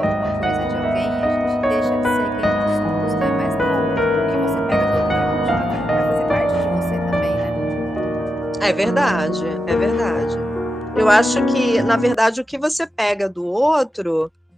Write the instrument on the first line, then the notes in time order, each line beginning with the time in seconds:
grand piano
0.03 G#1 D#5
0.25 D#2
0.43 D#3 F#5
0.64 B3
0.83 D#4 E5
1.05 B3
1.23 D#4 D#5
1.44 B3
1.63 D#4 C#5
1.85 B3
2.05 D#4 B4
2.25 B3
2.43 G#1 D#5
2.65 G#2
2.85 E3
3.03 A#3
3.21 C#4 C#5
3.41 E4
3.60 C#4 B4
3.78 A#3
3.97 C#4 A#4
4.16 E4
4.34 C#4
4.54 A#3
4.72 G#1 D#5
4.92 D#2
5.10 D#3 F#5
5.31 B3
5.48 A#1 F5
5.69 A#2
5.89 D#3 D#5
6.10 A#3
6.30 A#1 D5
6.51 F2
6.71 F3
6.91 A#3
7.13 D#2 D5
7.33 A#2
7.56 D#3
7.78 A#3
7.96 F#4 D#5
8.19 D#4
8.41 A#4
8.62 D#4
8.83 F#3 A#4
9.06 D#4
9.29 F#4
9.50 A#3
9.70 D#2 A#3
10.15 A#2
10.56 F#4 A#4
10.96 B3 D#4
11.36 C#4 F#4 A#4
11.78 A#2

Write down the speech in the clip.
alguma coisa de alguém, a gente deixa de ser quem nós somos, né? Mas não, o que você pega do outro vai continuar fazendo, vai fazer parte de você também, né? É verdade, é verdade. Eu acho que, na verdade, o que você pega do outro,